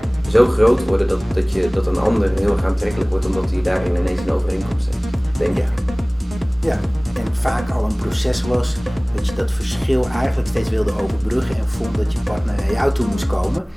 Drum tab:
RD |x-x-x-x-x-x-x-x-|x-x-x-x-x-x-x-x-|x-x-x-x-x-x-x-x-|x-x-x-x-x-x-x-x-|
HH |xxoxxxoxxxoxxxox|xxoxxxoxxxooxxox|xxoxxxoxxxoxxxox|xxoxxxoxxxooxxox|
SD |---r--rr--------|---r--rr--------|---r--rr--------|---r--rr--------|
BD |o---o---o---o---|o---o-o-o---o---|o---o---o---o---|o---o-o-o---o---|

RD |x-x-x-x-x-x-x-x-|x-x-x-x-x-x-x-x-|x-x-x-x-x-x-x-x-|x-x-x-x-x-x-x-x-|
HH |xxoxxxoxxxoxxxox|xxoxxxoxxxooxxox|xxoxxxoxxxoxxxox|xxoxxxoxxxooxxox|
SD |---r--rr--------|---r--rr--------|---r--rr--------|---r--rr--------|
BD |o---o---o---o---|o---o-o-o---o---|o---o---o---o---|o---o-o-o---o---|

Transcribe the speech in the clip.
zo groot worden dat, dat, je, dat een ander heel erg aantrekkelijk wordt omdat hij daarin ineens een overeenkomst heeft, denk ja. ik. Ja, en vaak al een proces was dat je dat verschil eigenlijk steeds wilde overbruggen en vond dat je partner naar jou toe moest komen.